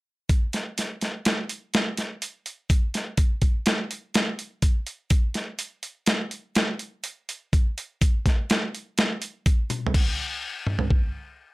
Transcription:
0.29 kick, closed hi-hat
0.53 snare, closed hi-hat
0.78 snare, closed hi-hat
1.01 snare, closed hi-hat
1.25 snare, closed hi-hat
1.49 closed hi-hat
1.74 snare, closed hi-hat
1.97 snare, closed hi-hat
2.22 closed hi-hat
2.46 closed hi-hat
2.70 kick, closed hi-hat
2.94 snare, closed hi-hat
3.17 kick, closed hi-hat
3.42 kick, closed hi-hat
3.66 snare, closed hi-hat
3.91 closed hi-hat
4.14 snare, closed hi-hat
4.39 closed hi-hat
4.62 kick, closed hi-hat
4.87 closed hi-hat
5.10 kick, closed hi-hat
5.34 snare, closed hi-hat
5.59 closed hi-hat
5.83 closed hi-hat
6.06 snare, closed hi-hat
6.31 closed hi-hat
6.55 snare, closed hi-hat
6.79 closed hi-hat
7.04 closed hi-hat
7.29 closed hi-hat
7.53 kick, closed hi-hat
7.78 closed hi-hat
8.02 kick, closed hi-hat
8.26 kick, snare, closed hi-hat
8.50 snare, closed hi-hat
8.75 closed hi-hat
8.98 snare, closed hi-hat
9.22 closed hi-hat
9.46 kick, closed hi-hat
9.70 closed hi-hat, high tom
9.87 floor tom
9.94 kick, crash
10.67 mid tom
10.79 floor tom
10.90 kick

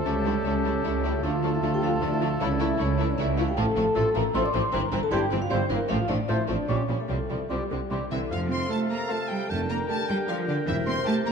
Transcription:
Already playing: A3 A4 A5
0.05 C#2 G3 A3 C#4 E4 G4 C#5
0.25 G3 A3 D4 E4 D5
0.45 C#2 G3 A3 C#4 E4 C#5
0.65 G3 A3 E4
0.84 C#2 G3 A3 C#4 E4 C#5
1.03 G3 A3 E4 A4
1.24 D2 F3 A3 D4 F4 A4 F5 A5
1.43 F3 A3 D4
1.54 E4 E5
1.63 D2 F3 A3 D4 F4 F5
1.74 G4 G5
1.82 F3 A3 D4 F4 F5
2.01 D2 F3 A3 D4 D5
2.13 E4 E5
2.20 F3 A3 D4 F4 F5
2.40 C#2 E3 A3 C#4 E4 C#5
2.51 D4 D5
2.60 E3 A3 E4 E5
2.78 C#2 E3 A3 C#4 E4 C#5
2.98 E3 A3 E4
3.09 D4 D5
3.18 C#2 E3 A3 E4 E5
3.37 E3 A3 E4 F4 F5
3.48 G4 G5
3.57 A1 A2 F3 A3 C4 A4 A5
3.76 A1 A2 F3 A3 C4
3.95 A1 A2 F3 A3 C4 F4 A4 C6
4.15 A1 A2 F3 A3 C4 A#4 A#5
4.34 A1 A2 F3 A3 C4 F4 A4 C5 C6
4.45 D5 D6
4.53 A1 A2 F3 A3 C4 C5 C6
4.72 G1 G2 E3 C4 A#4 A#5
4.92 G1 G2 E3 C4
5.03 A4 A5
5.11 G1 G2 E3 G3 C4 E4 G4 C5 G5 C6
5.31 G1 G2 E3 C4
5.42 F4 F5
5.50 G1 G2 E3 G3 C4 E4 C5 C6
5.70 G1 G2 E3 A#3 C4 A#4
5.88 A1 A2 F3 A3 C4 F4 F5
6.08 A1 A2 F3 A3 C4 D4 D5
6.28 A1 A2 F3 A3 C4 E4 F4 C5 E5 C6
6.48 A1 A2 F3 A3 C4 D4 D5
6.68 A#1 A#2 F3 G3 C#4 F4 G4 C#5 C#6
6.89 A#1 A#2 F3 G3 C#4
7.00 A3 A4
7.08 C2 C3 F3 G3 A3 C4 A4
7.29 C2 C3 F3 G3 C4
7.49 C2 C3 F3 G3 C4 F4 G4 C6
7.70 C2 C3 D3 G3 C4
7.90 C2 C3 E3 G3 C4 E4 G4 C6
8.11 C2 C3 D3 E3 G3 C4 E4 E5
8.30 F1 F2 C3 F3 F4 A4 F5
8.51 C4 C5 C6
8.70 A3 F4 A4 C5 F5 A5
8.90 A#3 A#4 A#5
9.10 A3 F4 A4 C5 F5 A5
9.29 G3 G4 G5
9.49 F1 F2 D3 A3 A4 A#4 G5 A5
9.69 A#3 A#4 A#5
9.88 A3 G4 A4 A#4 D5 A5
10.08 G3 G4 G5
10.28 F3 F4 G4 A#4 D5 F5
10.47 D3 D4 D5
10.67 E1 E2 C3 E3 E4 E5
10.86 C4 C5 C6
11.06 A3 G4 A4 A#4 C5 A5
11.26 A#3 A#4 A#5

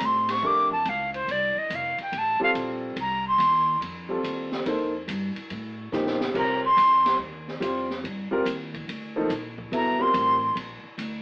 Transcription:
Already playing: G3 C4 F4 A4
0.00 A2, hi-hat pedal, ride
0.05 C6
0.29 C#6, snare, ride
0.42 F2 A3 D4 G4 A#4
0.47 D6
0.71 A5, kick
0.85 C#2, hi-hat pedal, ride
0.89 F5
1.14 C5, ride
1.28 C2 D5, ride
1.56 D#5, muted upright bass stroke
1.70 F1, hi-hat pedal, ride
1.75 F5
1.98 G5, muted upright bass stroke, ride
2.12 A1, ride
2.18 A5
2.40 G3 C4 F4 A4 F5, muted upright bass stroke
2.55 A#1, hi-hat pedal, ride
2.96 C2, ride
3.01 A#5
3.28 C6
3.38 D#2, hi-hat pedal, ride
3.81 F2, ride
4.09 G3 C4 F4 A4
4.23 D#2, hi-hat pedal, ride
4.52 snare
4.66 F2 A#3 D#4 A4 C5, ride
5.08 G2, hi-hat pedal, ride
5.36 muted upright bass stroke, ride
5.50 A2, ride
5.92 A#2 F3 A#3 D#4 G4, snare, hi-hat pedal
6.07 snare
6.21 snare
6.34 C3 G3 C4 F4 A#4, kick, crash
6.39 A#5
6.65 C6
6.77 F2, hi-hat pedal, ride
7.06 snare, ride
7.19 D#2
7.48 snare
7.60 F2 G3 C4 F4 C5, hi-hat pedal, ride
7.90 snare
8.04 G2, ride
8.31 G3 C4 F4 A#4, muted upright bass stroke
8.45 D#2, hi-hat pedal, ride
8.74 kick, ride
8.88 D2, ride
9.16 F3 A#3 D#4 A4
9.29 A#1, hi-hat pedal, ride
9.58 kick
9.72 G1 F#3 B3 E4 A4 A#5, ride
9.99 G3 C4 F4 A#4 C6
10.14 A1, hi-hat pedal, ride
10.55 A#1, ride
10.83 muted upright bass stroke
10.98 D2, hi-hat pedal, ride

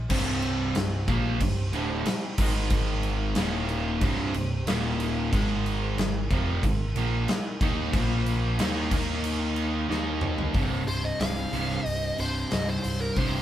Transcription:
0.09 C1 C2 G2 C3 C4 G4 C5, kick, crash
0.42 crash
0.75 C1 C2 G2, snare, crash
1.07 A#1 A#2 F3 A#3, kick, crash
1.40 C1 C2 G2, kick, crash
1.72 D1 D2 A2 D3, crash
2.05 muted overdriven electric guitar stroke, muted distorted electric guitar stroke, muted picked electric bass stroke, snare, crash
2.38 G#1 G#2 D#3 G#3 D#4 A#4, kick, crash
2.70 kick, crash
3.03 crash
3.35 D#1 D#2 A#2 D#3 F5, snare, crash
3.69 crash
4.01 C1 C2 G2 C3 C4 G4 C5, kick, crash
4.34 C1 C2 G2, crash
4.66 D#1 D#2 A#2 D#3 D#4 A#4 F5, snare, crash
5.00 crash
5.32 G#1 G#2 D#3 G#3, kick, crash
5.66 crash
5.97 G#1 G#2 D#3, snare, crash
6.30 F1 F2 C3 F3, kick, crash
6.63 G#1 G#2 D#3, kick, crash
6.96 A#1 A#2 F3 A#3, crash
7.28 muted picked electric bass stroke, muted distorted electric guitar stroke, muted overdriven electric guitar stroke, snare, crash
7.61 D#2 D#3 A#3 D#4, kick, crash
7.91 A#1 A#2 A#3 F4 C5, kick, crash
7.96 F3 A#3
8.26 crash
8.58 D#2 D#3 G#3 A#3 D#4 A#4, snare, crash
8.91 D#2 D#3 A#3 D#4 F5, kick, crash
9.24 crash
9.56 crash
9.89 D#2 D#3 A#3 D#4, snare
10.21 mid tom
10.38 floor tom
10.54 C1 C2 G2 C3 C4 G4 C5, kick, open hi-hat
10.87 C1 C5, open hi-hat
11.04 D#5
11.20 C1 F5, snare, open hi-hat
11.52 C1 C2 G2 C3, open hi-hat
11.70 snare
11.86 C1 D#5, open hi-hat
12.18 C1 C2 G2 C3 C5, open hi-hat
12.51 C1 C2 G2 C3 D#5, snare, open hi-hat
12.68 C5
12.84 C1, open hi-hat
13.01 A#4
13.16 C1 C2 G2 C3 C5, kick, open hi-hat

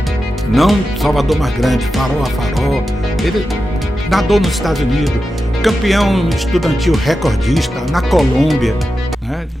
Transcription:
0.07 G#1 G#2 G#3 B3 D#4 F#4 G#4 B4, kick, closed hi-hat
0.22 G#4
0.38 closed hi-hat
0.53 G#2 G#3 B3 D#4 F#4 G#4 B4
0.69 G#3, kick, snare, closed hi-hat
0.85 B3
1.00 G#2 G#3 B3 D#4 F#4 G#4 A#4, closed hi-hat
1.32 G#2 G#3 B3 D#4 F#4 G#4 B4, kick, closed hi-hat
1.47 G#3
1.63 G#2 B3 D#4 F#4 G#4 B4, closed hi-hat
1.79 G#3
1.94 G#3, kick, snare, closed hi-hat
2.10 G#2 B3 D#4 F#4 G#4 B4
2.25 G#3, closed hi-hat
2.41 G#3
2.57 G#2 G#3 B3 D#4 F#4 G#4 B4, kick, closed hi-hat
2.72 G#4
2.88 closed hi-hat
3.03 G#2 G#3 B3 D#4 F#4 G#4 B4
3.19 G#3, kick, snare, closed hi-hat
3.35 B3
3.50 G#2 G#3 B3 D#4 F#4 G#4 A#4, closed hi-hat
3.82 G#2 G#3 B3 D#4 F#4 G#4 B4, kick, closed hi-hat
3.97 G#3
4.13 G#2 B3 D#4 F#4 G#4 B4, closed hi-hat
4.29 G#3
4.44 G#3, kick, snare, closed hi-hat
4.60 G#2 B3 D#4 F#4 G#4 B4
4.75 G#3, closed hi-hat
4.91 G#3
5.07 A#1 A#2 A#3 C#4 F4 G#4 A#4, kick, closed hi-hat
5.22 A#4
5.38 closed hi-hat
5.53 A#2 A#3 C#4 F4 G#4 A#4
5.69 A#3, kick, snare, closed hi-hat
5.85 C#4
6.00 A#2 A#3 C#4 F4 G#4 A#4, closed hi-hat
6.31 A#2 A#3 C#4 F4 G#4 A#4, kick, closed hi-hat
6.47 A#3
6.63 A#2 A#3 C#4 F4 G#4 A#4, closed hi-hat
6.79 A#3
6.94 A#3, kick, snare, closed hi-hat
7.10 A#2 A#3 C#4 F4 G#4 A#4
7.25 A#3, closed hi-hat
7.41 A#3
7.56 B1 B2 B3 D#4 F#4 A#4 B4, kick, closed hi-hat
7.72 B4
7.88 closed hi-hat
8.03 B2 B3 D#4 F#4 A#4 B4
8.19 B3, kick, snare, closed hi-hat
8.35 D#4
8.50 B2 B3 D#4 F#4 A#4 B4, closed hi-hat
8.81 B2 B3 D#4 F#4 A#4 B4, kick, closed hi-hat
8.97 B3

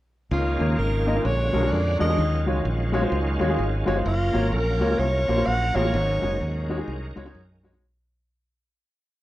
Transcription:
0.31 C#2 C#3 D#3 G#3 A#3 C#4 F4
0.59 D#2 A#3 D#4 F4 C#5
0.78 G#1 A#4
1.06 A#3 D#4 F4 D#5
1.15 A#3 D#4 F4 A#4
1.24 A#1 A#2 D3 A#3 F#4 C#5
1.53 B1 G#3 D4 F#4 A#4
1.61 G#3 D4 F#4 A#4
1.72 F2 D5
1.99 E2 G#3 D4 F#4 A#4 D#5
2.08 G#3 D4 F#4 G#4
2.18 D#2 D#3 F#3 F4
2.46 C#2 G#3 F4 F#4 C#5
2.65 A#1
2.92 G#3 F4 F#4 C#5
3.01 G#3 F4 F#4 C5
3.12 C#2
3.39 D#2 G#3 F4 F#4 C#5
3.48 G#3 F4 F#4 G#4
3.59 G#1
3.86 G1 G#3 F4 F#4 C#5
3.95 G#3 F4 F#4 C5
4.05 F#1 A#3 C#4 F4 A#4
4.33 G#1 A#3 F4 F#4 C#5
4.53 A#1 A#4
4.80 C#2 A#3 F4 F#4 C#5
4.89 A#3 F4 F#4 C#5
4.99 C2 C#5
5.28 A#1 A#3 F4 F#4 C5
5.36 A#3 F4 F#4 C5
5.46 A#1 F#5
5.75 A1 A#3 F4 F#4 G#4 C#5
5.84 A#3 F4 F#4 C#5
5.94 G#1 G#2 D#3 G#3
6.22 F#1 G#3 D#4 F#4 C#5
6.41 D#2
6.69 G#3 D#4 F#4 C#5
6.77 G#3 D#4 F#4 G#4
6.88 C2
7.16 C#2 G#3 D#4 F#4 C#5
7.25 G#3 D#4 F#4 C#5
7.35 F#2
7.63 G#3 D#4 F#4 C#5
7.72 G#3 D#4 F#4 C#5

